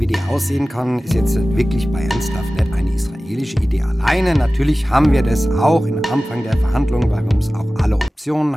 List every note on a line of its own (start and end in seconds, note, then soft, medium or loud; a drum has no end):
0.00 0.59 F#2 medium
0.00 1.05 D3 medium
0.00 1.06 A3 medium
0.00 1.07 B3 medium
0.00 1.09 C#4 medium
0.00 1.10 E4 medium
0.14 cross-stick loud
1.07 4.99 E3 medium
1.07 5.00 G3 medium
1.11 2.55 A1 loud
1.11 5.01 A3 medium
1.11 5.02 C#4 medium
1.11 kick loud
1.16 5.03 G4 medium
2.11 cross-stick loud
2.59 3.06 A1 medium
2.59 kick medium
3.57 4.32 A1 loud
3.57 kick loud
4.08 cross-stick loud
4.35 5.02 A1 medium
4.35 kick medium
5.01 8.08 F#3 medium
5.01 8.08 A3 medium
5.01 kick loud
5.05 5.56 A1 loud
5.05 8.08 B3 medium
5.05 8.08 D4 medium
5.10 8.08 A4 medium
5.54 6.01 A2 loud
6.04 cross-stick loud
6.53 7.00 A1 loud
6.53 kick medium
7.02 7.76 A2 loud
7.02 kick medium
7.31 kick medium
7.79 8.08 A1 loud
7.79 kick medium
8.01 cross-stick loud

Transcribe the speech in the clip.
wie die aussehen kann, ist jetzt wirklich bei ernsthaft nicht eine israelische Idee alleine. Natürlich haben wir das auch im Anfang der Verhandlungen, weil wir uns auch alle Optionen